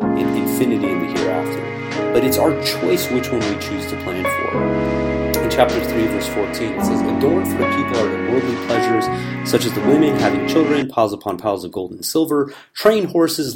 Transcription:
0.00 upright bass A#1, cello section C#3 A#3 G#4, grand piano G#3 A#3 C#4 F4, brush sweep
0.84 grand piano C#5
1.15 upright bass A1, brush sweep, snare, hi-hat pedal
1.22 grand piano A#4
1.91 grand piano D#4, snare
1.98 grand piano G#4
2.28 upright bass F1, brush sweep
3.41 brush sweep, snare, hi-hat pedal
4.25 grand piano C#5
4.52 upright bass C#2, grand piano G#3 B3 D#4, brush sweep
4.57 cello section E3 B3 C#4, grand piano E4 B4
5.36 grand piano A#4
5.69 brush sweep, snare, hi-hat pedal
6.77 upright bass F#2, grand piano G3 A#3, brush sweep
6.82 cello section G3 A#3 F#4, grand piano C#4
6.88 grand piano E4
7.62 grand piano C#5
7.94 brush sweep, snare, hi-hat pedal
8.00 grand piano A#4
8.69 muted upright bass stroke, snare
8.74 grand piano F#4
9.06 upright bass B1, cello section D#3 B3 C#4, brush sweep
9.10 cello section G#4
9.80 grand piano G#3 C#4 D#4
9.87 grand piano F#4
10.19 upright bass A#1, brush sweep, snare, hi-hat pedal

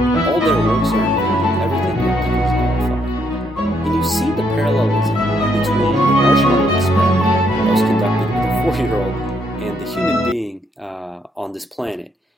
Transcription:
Already playing: viola section B3, violin section B3 B4
0.14 double bass section E2, cello section E3, violin section E4 E5, viola section E4, flute section E6
0.39 double bass section A1, cello section A2, viola section A3, violin section E4 D#5, flute section D#6
0.54 viola section E3 C#4, violin section C#4 A4
0.66 viola section A3, violin section E4 C#5, flute section C#6
0.80 viola section E3 C#4, violin section C#4 A4
0.91 viola section A3, violin section E4 A4, flute section A5
1.05 viola section E3 C#4, violin section C#4 A4
1.15 double bass section F#1, cello section F#2, viola section F#3 A3, violin section E4 F#4 B4, flute section B5
1.31 viola section E3 F#3, violin section C#4 E4
1.43 viola section F#3 A3, violin section E4 F#4 A4, flute section A5
1.57 viola section E3 F#3, violin section C#4 E4
1.70 viola section F#3 A3, violin section E4 F#4 G#4, flute section G#5
1.82 viola section E3 F#3, violin section C#4 E4
1.89 flute section G#5
1.95 double bass section B1, timpani B2, cello section B2, viola section F#3 B3, violin section D#4 F#4, flute section F#5
2.08 viola section D#3 D#4, violin section B3 D#4
2.22 viola section F#3 B3, violin section D#4 F#4
2.37 viola section D#3 D#4, violin section B3 D#4
2.49 viola section F#3 B3, violin section D#4 F#4
2.63 viola section D#3 D#4, violin section B3 D#4
2.77 viola section F#3 B3, violin section G#4
2.92 viola section D#3 D#4
3.03 viola section F#3 B3, violin section F#4
3.18 viola section D#3 D#4
3.30 viola section F#3 B3, violin section D#4
3.44 viola section D#3 D#4
3.56 double bass section E1, cello section E2, viola section G#3, violin section E4 C#5, flute section C#6
3.70 viola section E3 B3, violin section B3 G#4
3.83 viola section G#3, violin section E4 B4, flute section B5
3.97 viola section E3 B3, violin section B3 G#4
4.09 viola section G#3, violin section E4 G#4, flute section G#5
4.23 viola section E3 B3, violin section B3 G#4
4.35 double bass section A1, cello section A2, viola section A3, violin section E4 A4, flute section A5
4.49 viola section E3 C#4, violin section C#4 A4
4.60 viola section A3, violin section E4 B4, flute section B5
4.75 viola section E3 C#4, violin section C#4 A4
4.88 viola section A3, violin section E4 A4, flute section A5
5.02 viola section E3 C#4, violin section C#4 A4
5.14 double bass section G#1, cello section G#2, viola section G#3 B3, violin section E4 E5, flute section E6
5.28 viola section E3 G#3, violin section B3 G#4
5.40 viola section G#3 B3, violin section E4 D#5, flute section D#6
5.54 viola section E3 G#3, violin section B3 G#4
5.66 viola section G#3 B3, violin section E4 B4, flute section B5
5.79 viola section E3 G#3, violin section B3 G#4
5.91 double bass section C#2, cello section C#3, viola section F3 B3, violin section B3 F4 C#5, flute section C#6
6.04 viola section G#3 C#4, violin section C#4 G#4
6.17 viola section F3 B3, violin section B3 F4 D#5, flute section D#6
6.30 viola section G#3 C#4, violin section C#4 G#4
6.43 viola section F3 B3, violin section B3 F4 C#5, flute section C#6
6.56 viola section G#3 C#4, violin section C#4 G#4
6.68 double bass section F#1, cello section F#2, viola section A3, violin section A3 F#4 D#5, flute section D#6
6.82 viola section F#3, violin section C#4 A4
6.94 viola section A3, violin section A3 F#4 C#5, flute section C#6
7.09 viola section F#3, violin section C#4 A4
7.20 violin section A3 F#4 A4, viola section A3, flute section A5
7.35 viola section F#3, violin section C#4 A4
7.48 double bass section A1, cello section A2, violin section A3 F#4 B4, viola section A3 C#4, flute section B5
7.62 viola section F#3 A3, violin section C#4 A4
7.74 violin section A3 F#4 A4, viola section A3 C#4, flute section A5
7.88 viola section F#3 A3, violin section C#4 A4
8.02 violin section A3 F#4 G#4, viola section A3 C#4, flute section G#5
8.16 viola section F#3 A3, violin section C#4 A4
8.30 double bass section B1, cello section B2, viola section D#3 B3, violin section F#4, flute section F#5
8.43 viola section F#3 D#4, violin section D#4 B4
8.57 viola section D#3 B3, violin section F#4
8.71 viola section F#3 D#4, violin section D#4 B4
8.85 viola section D#3 B3, violin section F#4
8.98 viola section F#3 D#4, violin section D#4 B4
9.12 viola section D#3 B3, violin section F#4
9.26 viola section F#3 D#4, violin section D#4 B4
9.40 viola section D#3 B3, violin section F#4
9.53 viola section F#3 D#4, violin section D#4 B4
9.68 viola section D#3 B3, violin section F#4
9.81 viola section F#3 D#4, violin section D#4 B4
9.95 double bass section E1, cello section E2, french horn section G#3 B3, flute section E5, oboe E5, trumpet section E5, clarinet E5, violin section E6
10.21 viola section G#3 B3, violin section B3 E4

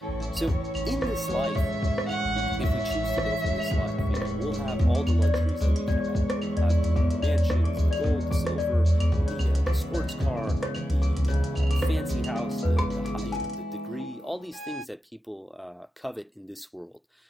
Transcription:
Already playing: steel-string acoustic guitar A2 E3 C#4 E4, violin A4, synth texture C#5 C#6
0.08 sub bass A1
0.20 steel-string acoustic guitar E4, shaker
0.36 sub bass A1, claves, shaker
0.48 sub bass A1, steel-string acoustic guitar A2, kick, shaker
0.64 shaker
0.74 sub bass A1, steel-string acoustic guitar C#4, claves, shaker
0.91 shaker
1.01 sub bass A1, steel-string acoustic guitar E3, violin C#5, cross-stick, shaker
1.28 sub bass E1, steel-string acoustic guitar G#3, shaker
1.44 claves, shaker
1.55 steel-string acoustic guitar A2, violin E5, kick, shaker
1.72 shaker
1.83 kick, shaker
1.98 cross-stick, shaker
2.09 steel-string acoustic guitar E3, violin F#5, claves, shaker
2.24 sub bass A1
2.36 steel-string acoustic guitar E4, shaker
2.51 sub bass A1, shaker
2.63 sub bass A1, steel-string acoustic guitar A2, violin E5, kick, shaker
2.80 shaker
2.90 sub bass A1, steel-string acoustic guitar C#4, claves, shaker
3.07 shaker
3.16 sub bass A1, steel-string acoustic guitar E3, cross-stick, shaker
3.44 sub bass E1, steel-string acoustic guitar G#3, kick, shaker
3.60 claves, shaker
3.62 claves
3.66 claves
3.68 claves
3.70 steel-string acoustic guitar A2, kick, claves, shaker
3.88 shaker
3.98 sub bass C#2, kick
4.12 sub bass E1, cross-stick, shaker
4.17 cross-stick
4.22 steel-string acoustic guitar E3, cross-stick
4.27 shaker
4.42 shaker
4.52 steel-string acoustic guitar E4, shaker
4.68 claves, shaker
4.79 steel-string acoustic guitar E2, sub bass E2, kick, shaker
4.95 toy piano G#4, closed hi-hat, shaker
5.06 sub bass E2, steel-string acoustic guitar D4, claves, shaker
5.22 toy piano D5, closed hi-hat, shaker
5.33 sub bass E2, steel-string acoustic guitar E3, cross-stick, shaker
5.49 closed hi-hat
5.61 sub bass D2, steel-string acoustic guitar G#3, toy piano G#4, shaker
5.76 closed hi-hat, claves, shaker
5.88 steel-string acoustic guitar E2, toy piano D5, kick, shaker
6.04 shaker
6.15 kick, shaker
6.30 toy piano G#4, cross-stick, closed hi-hat, shaker
6.42 steel-string acoustic guitar E3, claves, shaker
6.57 sub bass E2, toy piano D5, closed hi-hat
6.69 steel-string acoustic guitar E4, shaker
6.83 sub bass E2, closed hi-hat, shaker
6.96 sub bass E2, steel-string acoustic guitar E2, toy piano G#4, kick, shaker
7.11 closed hi-hat, shaker
7.22 sub bass E2, steel-string acoustic guitar D4, toy piano D5, claves, shaker
7.38 closed hi-hat, shaker
7.49 sub bass E2, steel-string acoustic guitar E3, cross-stick, shaker
7.64 toy piano G#4, closed hi-hat
7.77 sub bass D2, steel-string acoustic guitar G#3, kick, shaker
7.91 toy piano D5, closed hi-hat, claves, shaker
7.95 shaker
8.00 shaker
8.02 steel-string acoustic guitar E2, shaker
8.04 kick, shaker
8.06 shaker
8.21 shaker
8.30 toy piano G#4, kick, shaker
8.47 cross-stick, closed hi-hat, shaker
8.58 steel-string acoustic guitar E3, toy piano D5, shaker
8.73 sub bass E2
8.85 steel-string acoustic guitar E4, shaker
9.00 sub bass E2, toy piano G#4, closed hi-hat, claves, shaker
9.12 sub bass C#2, steel-string acoustic guitar C#3, kick, shaker
9.27 toy piano C#5, closed hi-hat, shaker
9.39 sub bass C#2, steel-string acoustic guitar B3, claves, shaker
9.55 closed hi-hat, shaker
9.66 sub bass C#2, steel-string acoustic guitar E3, toy piano G#4, cross-stick, shaker
9.82 closed hi-hat
9.93 sub bass B1, steel-string acoustic guitar G#3, toy piano C#5, shaker
10.09 closed hi-hat, claves, shaker
10.20 steel-string acoustic guitar C#3, kick, shaker
10.36 toy piano G#4, shaker
10.43 shaker
10.47 kick, shaker
10.56 shaker
10.63 toy piano C#5, cross-stick, closed hi-hat, shaker
10.75 steel-string acoustic guitar E3, claves, shaker
10.89 sub bass C#2, closed hi-hat
11.02 steel-string acoustic guitar E4, toy piano G#4, shaker
11.17 sub bass C#2, closed hi-hat, shaker
11.25 steel-string acoustic guitar C#3, toy piano C#5, closed hi-hat
11.29 sub bass C#2, shaker
11.34 closed hi-hat
11.44 closed hi-hat, shaker
11.55 sub bass C#2, steel-string acoustic guitar B3, claves, shaker
11.60 claves
11.63 claves
11.67 toy piano G#4, closed hi-hat, claves
11.71 claves, shaker
11.73 claves
11.76 claves
11.79 sub bass C#2, steel-string acoustic guitar E3, cross-stick, claves
11.83 shaker
11.97 toy piano C#5
12.09 sub bass B1, steel-string acoustic guitar G#3, shaker
12.24 closed hi-hat, claves, shaker
12.35 steel-string acoustic guitar C#3, toy piano G#4, shaker
12.51 closed hi-hat, shaker
12.58 shaker
12.63 sub bass E2, toy piano B4
12.77 sub bass G#1, toy piano G#4, cross-stick, closed hi-hat, shaker
12.90 steel-string acoustic guitar E3, shaker
13.05 toy piano G#4, closed hi-hat, shaker
13.18 steel-string acoustic guitar E4, shaker
13.32 toy piano G#5, closed hi-hat, shaker
13.35 closed hi-hat
13.40 closed hi-hat
13.44 closed hi-hat
13.50 closed hi-hat
13.53 closed hi-hat
14.54 violin G#5

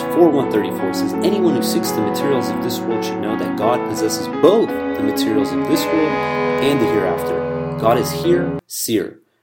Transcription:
Already playing: bass clarinet A2, ambient pad C#3 A3 B3, french horn E3, cello B3, grand piano C#4
0.41 french horn F#3, grand piano A4
0.78 grand piano C#4, cello C#4
1.14 cello A3, grand piano A4
1.49 grand piano B3
1.85 cello B3, grand piano G#4
2.20 grand piano C#4
2.91 grand piano A4
3.26 cello C#4, grand piano C#4
3.62 french horn E3, cello B3, grand piano A4
3.97 grand piano B3
4.31 cello C#4, grand piano G#4
4.68 bass clarinet E2, ambient pad D3 E3 G#4, french horn G#3, grand piano B3
5.40 grand piano G#4
5.73 grand piano B3, cello D4
6.09 cello B3, grand piano G#4
6.46 grand piano B3
6.80 cello B3, grand piano G#4
7.17 grand piano B3
7.89 grand piano G#4
8.24 grand piano B3, cello C#4

